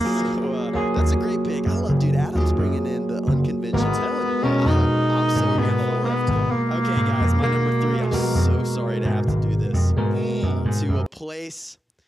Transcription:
<<
  \new Staff \with { instrumentName = "Tine electric piano" } { \time 4/4 \key gis \dorian \tempo 4 = 65 <fis ais eis' gis'>8. <fis ais eis' gis'>4.~ <fis ais eis' gis'>16 <fis ais eis' gis'>4. | <gis b fis' ais'>8. <b, gis fis' ais'>2.~ <b, gis fis' ais'>16 | <b, gis fis' ais'>8. <gis b fis' ais'>4.~ <gis b fis' ais'>16 r16 <gis b fis' ais'>16 r4 | }
  \new Staff \with { instrumentName = "Tenor saxophone" } { \time 4/4 \key gis \dorian ais8 r2. r8 | b8. cis'16 dis'4 b8 b8 ais4 | ais4 r2. | }
  \new Staff \with { instrumentName = "Slap bass" } { \clef bass \time 4/4 \key gis \dorian r4 dis,16 r8 fis,16 fis,,16 r16 dis,16 fis,16 r8 fis,,16 r16 | gis,,16 r8. eis,16 r8 gis,16 gis,16 r8 gis,,16 r8 gis,16 eis,16 | r4 eis,16 r8 gis,16 gis,,16 r16 eis,16 gis,16 r16 fis,16 gis,16 fis,16 | }
>>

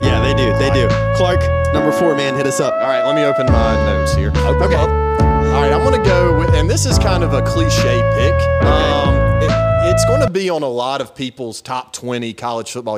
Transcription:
<<
  \new Staff \with { instrumentName = "Flugelhorn" } { \time 4/4 \key d \major \tempo 4 = 70 cis''2. e''4 | cis''4 b'8 a'4. b'8 r8 | cis''2. e''4 | }
  \new Staff \with { instrumentName = "Grand piano" } { \time 4/4 \key d \major <a cis' e' a'>2 <a cis' e' fis'>2 | <a cis' d' fis' a'>2 <a cis' d' fis' a'>2 | <a cis' e' g' a'>2 <a cis' e' g' b'>2 | }
  \new Staff \with { instrumentName = "Grand piano" } { \clef bass \time 4/4 \key d \major a,4. r4. e''8 a''8 | d4. r2 r8 | a,4. r2 r8 | }
  \new Staff \with { instrumentName = "Fingered electric bass" } { \clef bass \time 4/4 \key d \major a,,8. a,,8. e,,8 r2 | d,8. d,16 d,4 d,4 b,,8 g,,8 | a,,8. a,,8. e,,4 a,,4 a,,8 | }
  \new DrumStaff \with { instrumentName = "Drums" } \drummode { \time 4/4 tomfh8. tomfh16 sn8 tomfh8 r4 r4 | <cymc bd tomfh>8. tomfh16 sn8 tomfh8 <bd tomfh>8. tomfh16 sn16 tomfh16 bd8 | <bd tomfh>8. tomfh16 sn8 tomfh8 <bd tomfh>8 bd16 tomfh16 sn16 tomfh8. | }
>>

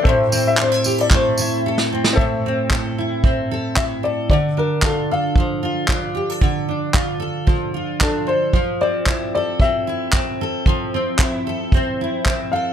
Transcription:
<<
  \new Staff \with { instrumentName = "Upright piano" } { \time 4/4 \key d \minor \tempo 4 = 113 c''8. e''16 c''8. d''16 c''4. r8 | r2. e''8 d''8 | d''8 bes'8 a'8 f''2 r8 | r2. a'8 c''8~ |
c''8 d''4 d''8 e''4 r4 | r2. r8 f''8 | }
  \new Staff \with { instrumentName = "Grand piano" } { \time 4/4 \key d \minor <c' a' e''>1 | <c' a' e''>1 | r1 | r1 |
r1 | r1 | }
  \new Staff \with { instrumentName = "Steel-string acoustic guitar" } { \time 4/4 \key d \minor a,8 c'8 d'16 e'16 g'16 a'16 a8 e'8 a'8 c'8 | a,8 c'8 a'8 e'8 c'8 a'8 e'8 a'8 | d8 d'8 f'8 a'8 f8 f'8 d'8 g'16 a'16 | d8 d'8 f'8 a'8 f8 f'8 d'8 a'8 |
f8 c'8 e'8 a'8 c'8 e'8 c'8 a'8 | f8 c'8 e'8 a'8 c'8 e'8 c'8 a'8 | }
  \new DrumStaff \with { instrumentName = "Drums" } \drummode { \time 4/4 bd8 tamb8 hc8 tamb8 <hc bd>8 tamb8 r16 sn8 sn16 | bd4 <hc bd>4 bd4 <hc bd>4 | bd4 <hc bd>4 bd4 <hc bd>4 | bd4 <hc bd>4 bd4 <hc bd>4 |
bd4 <hc bd>4 bd4 <hc bd>4 | bd4 <hc bd>4 bd4 <hc bd>4 | }
>>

